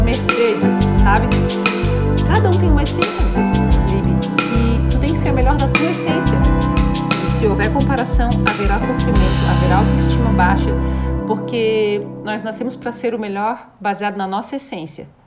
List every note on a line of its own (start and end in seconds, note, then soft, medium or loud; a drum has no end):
0.00 0.12 G2 medium
0.00 0.58 G3 medium
0.00 9.12 G3 medium
0.00 0.59 B3 medium
0.00 3.66 D4 medium
0.00 0.60 F4 medium
0.00 3.66 F4 medium
0.00 0.61 A4 medium
0.00 3.66 A4 medium
0.00 3.66 B4 medium
0.12 0.25 G1 medium
0.12 shaker medium
0.29 cross-stick medium
0.29 shaker soft
0.47 shaker soft
0.62 0.93 G3 medium
0.62 0.93 B3 medium
0.62 0.94 F4 medium
0.62 0.94 A4 medium
0.80 1.25 G1 medium
0.80 shaker medium
0.94 3.30 G3 medium
0.94 3.31 B3 medium
0.94 kick loud
0.98 3.32 F4 medium
0.98 3.34 A4 medium
0.98 shaker soft
1.16 shaker soft
1.31 1.44 G1 medium
1.31 cross-stick soft
1.50 shaker medium
1.66 cross-stick medium
1.66 shaker soft
1.83 2.34 G1 medium
1.83 shaker soft
2.18 shaker medium
2.34 2.85 G2 medium
2.34 shaker soft
2.52 shaker soft
2.68 kick medium
2.85 2.98 G1 medium
2.85 shaker medium
3.02 cross-stick medium
3.02 shaker medium
3.19 kick medium
3.19 shaker soft
3.35 3.65 G3 medium
3.35 3.66 B3 medium
3.35 3.66 F4 medium
3.35 3.67 A4 medium
3.53 3.97 C2 medium
3.53 shaker medium
3.67 9.12 C3 medium
3.67 6.03 E3 medium
3.67 6.04 C4 medium
3.67 9.12 D4 medium
3.67 9.12 E4 medium
3.67 9.12 B4 medium
3.67 kick loud
3.71 6.05 D4 medium
3.71 6.06 B4 medium
3.71 shaker soft
3.89 shaker soft
4.04 4.17 C2 medium
4.23 shaker medium
4.39 cross-stick medium
4.39 shaker soft
4.55 5.06 C2 medium
4.55 shaker soft
4.90 kick medium
4.90 shaker medium
5.06 5.57 G1 medium
5.06 shaker soft
5.25 shaker soft
5.41 kick medium
5.57 5.70 C2 medium
5.57 shaker medium
5.75 cross-stick medium
5.75 shaker soft
5.93 shaker soft
6.07 6.38 E3 medium
6.07 6.38 C4 medium
6.07 6.39 D4 medium
6.07 6.39 B4 medium
6.26 6.70 C2 medium
6.26 shaker medium
6.40 8.76 E3 medium
6.40 8.77 C4 medium
6.40 kick medium
6.44 8.78 D4 medium
6.44 8.79 B4 medium
6.44 shaker soft
6.61 shaker soft
6.77 6.90 C2 medium
6.77 kick medium
6.77 cross-stick soft
6.95 shaker medium
7.11 cross-stick medium
7.11 shaker soft
7.28 7.72 C2 medium
7.28 shaker soft
7.63 shaker medium
7.79 7.92 C2 medium
7.79 shaker soft
7.97 shaker soft
8.13 kick medium
8.30 8.43 C2 medium
8.30 shaker medium
8.47 cross-stick medium
8.47 shaker soft
8.64 kick medium
8.64 shaker soft
8.80 9.09 E3 medium
8.80 9.11 C4 medium
8.80 9.12 D4 medium
8.80 9.12 B4 medium
8.98 9.11 C2 medium
8.98 shaker soft
9.10 12.76 E3 medium
9.10 12.80 C4 medium
9.15 11.16 C2 medium
9.15 12.64 C3 medium
9.15 12.64 G3 medium
9.15 12.64 D4 medium
9.15 12.83 D4 medium
9.15 12.64 E4 medium
9.15 12.64 B4 medium
9.15 kick loud
9.15 crash medium
9.20 12.86 B4 medium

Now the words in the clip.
Mercedes, sabe? Cada um tem uma essência, Lib. E tu tem que ser a melhor da tua essência. E se houver comparação, haverá sofrimento, haverá autoestima baixa, porque nós nascemos para ser o melhor baseado na nossa essência.